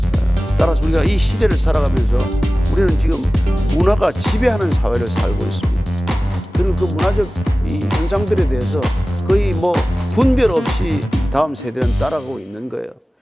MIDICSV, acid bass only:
0, 0, Header, 1, 2, 480
1, 0, Start_track
1, 0, Tempo, 458015
1, 145, Time_signature, 4, 2, 24, 8
1, 13560, End_track
2, 0, Start_track
2, 0, Title_t, "Acid bass"
2, 0, Program_c, 0, 38
2, 29, Note_on_c, 0, 41, 100
2, 92, Note_off_c, 0, 41, 0
2, 143, Note_on_c, 0, 41, 83
2, 383, Note_on_c, 0, 43, 77
2, 399, Note_off_c, 0, 41, 0
2, 488, Note_off_c, 0, 43, 0
2, 509, Note_on_c, 0, 43, 78
2, 624, Note_on_c, 0, 41, 104
2, 640, Note_off_c, 0, 43, 0
2, 693, Note_off_c, 0, 41, 0
2, 864, Note_on_c, 0, 41, 99
2, 934, Note_off_c, 0, 41, 0
2, 991, Note_on_c, 0, 41, 77
2, 1230, Note_on_c, 0, 43, 79
2, 1246, Note_off_c, 0, 41, 0
2, 1324, Note_off_c, 0, 43, 0
2, 1344, Note_on_c, 0, 43, 79
2, 1469, Note_on_c, 0, 41, 106
2, 1485, Note_off_c, 0, 43, 0
2, 1532, Note_off_c, 0, 41, 0
2, 1711, Note_on_c, 0, 41, 101
2, 1773, Note_off_c, 0, 41, 0
2, 1823, Note_on_c, 0, 41, 79
2, 2063, Note_on_c, 0, 43, 85
2, 2078, Note_off_c, 0, 41, 0
2, 2167, Note_off_c, 0, 43, 0
2, 2188, Note_on_c, 0, 43, 78
2, 2303, Note_on_c, 0, 41, 103
2, 2318, Note_off_c, 0, 43, 0
2, 2373, Note_off_c, 0, 41, 0
2, 2543, Note_on_c, 0, 41, 101
2, 2613, Note_off_c, 0, 41, 0
2, 2669, Note_on_c, 0, 41, 80
2, 2908, Note_on_c, 0, 43, 77
2, 2924, Note_off_c, 0, 41, 0
2, 3003, Note_off_c, 0, 43, 0
2, 3023, Note_on_c, 0, 43, 83
2, 3148, Note_on_c, 0, 41, 104
2, 3163, Note_off_c, 0, 43, 0
2, 3212, Note_off_c, 0, 41, 0
2, 3389, Note_on_c, 0, 41, 105
2, 3452, Note_off_c, 0, 41, 0
2, 3503, Note_on_c, 0, 41, 82
2, 3744, Note_on_c, 0, 43, 80
2, 3759, Note_off_c, 0, 41, 0
2, 3848, Note_off_c, 0, 43, 0
2, 3870, Note_on_c, 0, 43, 77
2, 3933, Note_off_c, 0, 43, 0
2, 3984, Note_on_c, 0, 43, 85
2, 4110, Note_on_c, 0, 41, 103
2, 4126, Note_off_c, 0, 43, 0
2, 4173, Note_off_c, 0, 41, 0
2, 4350, Note_on_c, 0, 41, 103
2, 4413, Note_off_c, 0, 41, 0
2, 4464, Note_on_c, 0, 41, 84
2, 4703, Note_on_c, 0, 43, 77
2, 4719, Note_off_c, 0, 41, 0
2, 4808, Note_off_c, 0, 43, 0
2, 4829, Note_on_c, 0, 43, 74
2, 4944, Note_on_c, 0, 41, 101
2, 4960, Note_off_c, 0, 43, 0
2, 5013, Note_off_c, 0, 41, 0
2, 5184, Note_on_c, 0, 41, 99
2, 5253, Note_off_c, 0, 41, 0
2, 5309, Note_on_c, 0, 41, 79
2, 5549, Note_on_c, 0, 43, 77
2, 5565, Note_off_c, 0, 41, 0
2, 5644, Note_off_c, 0, 43, 0
2, 5664, Note_on_c, 0, 43, 76
2, 5789, Note_on_c, 0, 41, 99
2, 5805, Note_off_c, 0, 43, 0
2, 5852, Note_off_c, 0, 41, 0
2, 6030, Note_on_c, 0, 41, 101
2, 6093, Note_off_c, 0, 41, 0
2, 6144, Note_on_c, 0, 41, 80
2, 6383, Note_on_c, 0, 43, 85
2, 6398, Note_off_c, 0, 41, 0
2, 6487, Note_off_c, 0, 43, 0
2, 6508, Note_on_c, 0, 43, 77
2, 6623, Note_on_c, 0, 41, 103
2, 6639, Note_off_c, 0, 43, 0
2, 6693, Note_off_c, 0, 41, 0
2, 6863, Note_on_c, 0, 41, 103
2, 6933, Note_off_c, 0, 41, 0
2, 6989, Note_on_c, 0, 41, 78
2, 7231, Note_on_c, 0, 43, 79
2, 7247, Note_off_c, 0, 41, 0
2, 7325, Note_off_c, 0, 43, 0
2, 7344, Note_on_c, 0, 43, 85
2, 7471, Note_on_c, 0, 41, 100
2, 7486, Note_off_c, 0, 43, 0
2, 7533, Note_off_c, 0, 41, 0
2, 7711, Note_on_c, 0, 41, 102
2, 7773, Note_off_c, 0, 41, 0
2, 7824, Note_on_c, 0, 41, 83
2, 8066, Note_on_c, 0, 43, 79
2, 8082, Note_off_c, 0, 41, 0
2, 8169, Note_off_c, 0, 43, 0
2, 8191, Note_on_c, 0, 43, 77
2, 8304, Note_on_c, 0, 41, 101
2, 8320, Note_off_c, 0, 43, 0
2, 8373, Note_off_c, 0, 41, 0
2, 8544, Note_on_c, 0, 41, 100
2, 8614, Note_off_c, 0, 41, 0
2, 8672, Note_on_c, 0, 41, 76
2, 8911, Note_on_c, 0, 43, 75
2, 8927, Note_off_c, 0, 41, 0
2, 9005, Note_off_c, 0, 43, 0
2, 9025, Note_on_c, 0, 43, 78
2, 9151, Note_on_c, 0, 41, 104
2, 9167, Note_off_c, 0, 43, 0
2, 9213, Note_off_c, 0, 41, 0
2, 9392, Note_on_c, 0, 41, 101
2, 9454, Note_off_c, 0, 41, 0
2, 9506, Note_on_c, 0, 41, 79
2, 9746, Note_on_c, 0, 43, 84
2, 9762, Note_off_c, 0, 41, 0
2, 9849, Note_off_c, 0, 43, 0
2, 9873, Note_on_c, 0, 43, 76
2, 9986, Note_on_c, 0, 41, 101
2, 10002, Note_off_c, 0, 43, 0
2, 10054, Note_off_c, 0, 41, 0
2, 10226, Note_on_c, 0, 41, 101
2, 10294, Note_off_c, 0, 41, 0
2, 10351, Note_on_c, 0, 41, 79
2, 10591, Note_on_c, 0, 43, 74
2, 10607, Note_off_c, 0, 41, 0
2, 10685, Note_off_c, 0, 43, 0
2, 10705, Note_on_c, 0, 43, 85
2, 10829, Note_on_c, 0, 41, 103
2, 10845, Note_off_c, 0, 43, 0
2, 10892, Note_off_c, 0, 41, 0
2, 10944, Note_on_c, 0, 31, 100
2, 11013, Note_off_c, 0, 31, 0
2, 11070, Note_on_c, 0, 58, 102
2, 11164, Note_off_c, 0, 58, 0
2, 11184, Note_on_c, 0, 43, 84
2, 11226, Note_off_c, 0, 43, 0
2, 11310, Note_on_c, 0, 43, 77
2, 11348, Note_off_c, 0, 43, 0
2, 11425, Note_on_c, 0, 43, 104
2, 11494, Note_off_c, 0, 43, 0
2, 11550, Note_on_c, 0, 45, 104
2, 11588, Note_off_c, 0, 45, 0
2, 11663, Note_on_c, 0, 43, 95
2, 11802, Note_off_c, 0, 43, 0
2, 12384, Note_on_c, 0, 43, 90
2, 12607, Note_off_c, 0, 43, 0
2, 13560, End_track
0, 0, End_of_file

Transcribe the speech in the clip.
따라서 우리가 이 시대를 살아가면서 우리는 지금 문화가 지배하는 사회를 살고 있습니다. 그리고 그 문화적 이 현상들에 대해서 거의 뭐 분별 없이 다음 세대는 따라가고 있는 거예요.